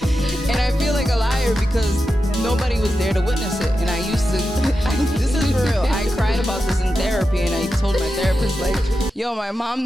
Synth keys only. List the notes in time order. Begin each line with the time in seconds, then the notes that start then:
0.02 C#4 D#4 E4 B4
0.79 B3 C#4 E4 G#4
2.07 A3 E4 F#4 G#4
2.84 A3 E4 F#4 G#4
4.12 A3 E4 F#4 G#4
4.89 A3 E4 F#4 G#4
5.92 A3 E4 F#4 G#4
6.18 B3 C4 G4 A4
6.94 B3 C4 G4 A4
8.23 A3 C4 G4 A4
9.00 B3 C4 G4 A4